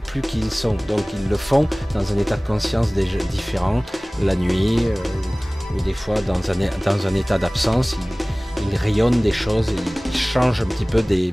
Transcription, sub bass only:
0.00 0.13 E1 loud
0.14 0.87 E1 medium
1.16 1.61 E1 loud
1.63 2.07 E1 medium
2.09 2.25 E1 loud
2.27 2.44 G1 loud
2.46 2.57 D1 medium
2.56 2.64 B1 medium
2.65 2.81 B1 loud
2.83 3.10 A1 loud
3.11 3.84 A1 loud
4.12 4.58 A1 loud
4.59 5.04 A1 loud
5.05 5.22 A1 loud
5.24 5.40 C2 medium
5.42 5.62 D2 medium
5.60 5.69 E1 medium
5.79 6.06 E1 medium
6.07 6.80 E1 medium
7.09 7.54 E1 loud
7.55 8.00 E1 loud
8.01 8.18 E1 loud
8.20 8.37 G1 loud
8.38 8.49 D1 medium
8.48 8.56 B1 medium
8.57 8.74 B1 medium
8.75 9.02 A1 medium
9.04 9.76 A1 medium
10.05 10.50 A1 loud
10.52 10.96 A1 loud
10.98 11.19 A1 medium

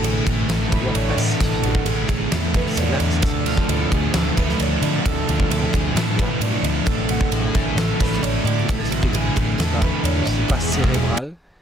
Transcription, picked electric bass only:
0.03 0.19 A1 medium
0.26 0.42 A1 medium
0.48 0.64 A1 medium
0.72 0.88 A1 medium
0.94 1.10 A1 medium
1.16 1.33 A2 medium
1.40 1.56 A1 medium
1.62 1.78 A1 medium
1.85 2.01 A1 medium
2.09 2.25 A1 medium
2.32 2.63 E2 medium
2.76 2.92 E2 medium
3.00 3.23 E2 medium
3.23 3.54 D2 medium
3.68 3.84 D2 medium
3.92 4.07 D2 medium
4.14 4.30 D2 medium
4.37 4.53 D2 medium
4.60 4.75 D2 medium
4.81 4.97 D3 medium
5.06 5.21 D2 medium
5.29 5.44 D2 medium
5.50 5.66 D2 medium
5.74 5.89 D2 medium
5.95 6.26 A2 medium
6.40 6.56 A2 medium
6.63 6.79 D2 medium
6.87 7.18 A1 medium
7.31 7.47 A1 medium
7.55 7.70 A1 medium
7.75 7.92 A1 medium
8.00 8.16 A1 medium
8.23 8.38 A1 medium
8.44 8.60 A2 medium
8.69 8.84 A1 medium
8.89 9.05 A1 medium
9.13 9.29 A1 medium
9.37 9.52 A1 medium
9.59 9.90 E2 medium
10.03 10.19 E2 medium
10.27 10.42 A1 medium
10.50 10.81 E1 medium
10.95 11.10 E1 loud

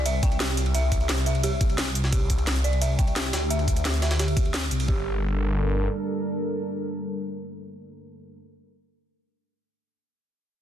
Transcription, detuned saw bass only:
0.00 0.21 C2 medium
0.23 1.59 C2 medium
1.61 2.11 C2 medium
2.12 2.46 C2 medium
2.47 2.97 C2 loud
2.99 3.32 C2 loud
3.33 4.70 D2 loud
4.71 4.87 C2 loud
4.88 5.88 G1 loud

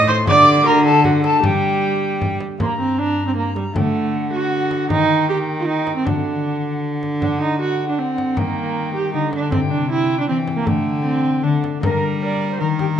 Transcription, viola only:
0.08 0.16 C5 loud
0.28 0.65 D5 loud
0.66 0.85 A#4 loud
0.85 1.06 A4 medium
1.05 1.22 F#4 medium
1.23 1.41 A4 medium
1.42 2.39 G4 medium
2.61 2.78 A#3 medium
2.80 3.00 C4 medium
2.98 3.27 D4 medium
3.28 3.36 C4 medium
3.36 3.55 A#3 medium
3.56 3.64 G3 medium
3.75 4.32 A3 medium
4.33 4.89 F#4 medium
4.90 5.28 D#4 medium
5.29 5.37 G4 medium
5.60 5.67 F4 medium
5.68 5.96 D#4 medium
5.96 6.07 C4 medium
6.06 6.83 D4 medium
7.21 7.40 D4 medium
7.41 7.59 D#4 medium
7.60 7.89 F#4 medium
7.89 8.00 D4 medium
7.98 8.39 C4 medium
8.38 8.94 A#3 medium
8.95 9.14 G4 medium
9.15 9.33 D#4 medium
9.34 9.51 D4 medium
9.52 9.59 C4 medium
9.70 9.90 D4 medium
9.90 10.19 E4 medium
10.20 10.28 D4 medium
10.29 10.37 C4 medium
10.56 10.67 A#3 medium
10.66 11.04 A3 medium
11.04 11.45 C4 medium
11.43 11.82 D4 medium
11.82 12.19 A#4 medium
12.21 12.59 A#4 medium
12.60 12.99 A#4 medium

